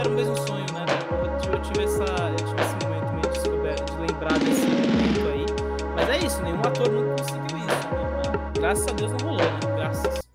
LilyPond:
<<
  \new Staff \with { instrumentName = "Grand piano" } { \time 4/4 \key cis \minor \tempo 4 = 141 gis'8 cis''2 bis'8 cis''4 | gis'8 gis'4. r8 cis''4 bis'8 | gis'8 cis''2 bis'8 cis''4 | gis'8 r2 cis''4 bis'8 |
gis'8 cis''2 bis'8 cis''4 | gis'8 r2 cis''4 bis'8 | }
  \new Staff \with { instrumentName = "Accordion" } { \time 4/4 \key cis \minor dis'1~ | dis'1~ | dis'1 | dis'1~ |
dis'1~ | dis'1 | }
  \new Staff \with { instrumentName = "Accordion" } { \clef bass \time 4/4 \key cis \minor <e cis'>1~ | <e cis'>1~ | <e cis'>1~ | <e cis'>1~ |
<e cis'>1 | <e cis'>1 | }
  \new Staff \with { instrumentName = "808-style bass" } { \clef bass \time 4/4 \key cis \minor cis4. e16. cis16. r16 bis,,16 cis,8 cis,16 cis,8 | cis,8 cis,8 gis,4. gis,8 gis,16 cis,8.~ | cis,2~ cis,16 r4 r16 cis,8 | cis,8 cis,8 cis,4. cis,8 cis,16 cis8.~ |
cis4. e16. cis16. r16 bis,,16 cis,8 cis,16 cis,8 | cis,8 cis,8 gis,4. gis,8 gis,16 cis,8. | }
  \new DrumStaff \with { instrumentName = "Drums" } \drummode { \time 4/4 hh8. hh16 hh8 hh8 <hc hh>16 hh8. r16 hh16 ss8 | hh8. hh16 hh8 hh8 hc8 hh8 r8 <hh ss>16 hh16 | hh8. hh16 hh8 <hh ss>8 <hh sn>32 <hh sn>32 <hh sn>32 <hh sn>32 sn32 sn32 sn32 sn32 sn32 sn32 <hh sn>32 sn32 sn32 sn32 sn32 sn32 | hh8. hh16 hh8 hh8 hc8 hh8 r8 <hh ss>16 hh16 |
hh8. hh16 hh8 hh8 <hc hh>16 hh8. r16 hh16 ss8 | hh8. hh16 hh8 hh8 hc8 hh8 r8 <hh ss>16 hh16 | }
>>